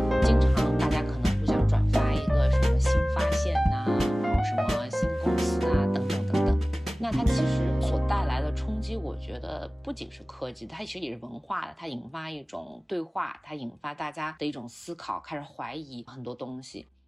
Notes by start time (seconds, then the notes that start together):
Already playing: A#1 G#3 C4 D#4 G4
0.11 C5
0.22 C2 A#3 D4 D#4 G4, brush sweep, kick, snare
0.56 B1 A#3 D4 D#4 G4, kick, snare, hi-hat pedal
0.79 snare
0.91 A#1, brush sweep, kick, snare
1.24 G1, kick, snare, hi-hat pedal
1.48 G#2 A#3 C4 D#4 G4
1.59 G#1, brush sweep, kick
1.93 A#3 C4 D#4 G4 D#5, snare, hi-hat pedal
2.15 D#2, snare
2.27 C2 D5, brush sweep, kick
2.53 C5
2.62 A#4, snare, hi-hat pedal
2.84 C5, snare
2.97 D2, brush sweep, kick
3.19 D5, snare
3.31 snare, hi-hat pedal
3.55 G5
3.65 G#2, brush sweep, kick
3.86 G#3 C4 D4 F4
3.99 A2, snare, hi-hat pedal
4.24 F5
4.34 G#2, brush sweep, kick
4.38 F#5
4.58 D#5
4.68 A2 D5, snare, hi-hat pedal
4.93 C5
5.02 D#2, brush sweep, kick
5.26 F#3 A#3 C4 F4
5.38 snare, hi-hat pedal
5.60 B4, snare
5.73 G2 G3 B3 D4 F4, brush sweep, kick
6.09 snare, hi-hat pedal
6.33 G3 B3 D4 G4, snare
6.47 D2, brush sweep, kick
6.61 snare
6.73 snare
6.86 snare, hi-hat pedal
7.11 B1 C3, snare
7.22 A#3
7.26 C2 C5, kick, crash
7.31 C4
7.38 D#4
7.67 G4
7.74 C5
7.83 D#5
7.92 G5
8.02 C6
8.13 D#6
8.25 G6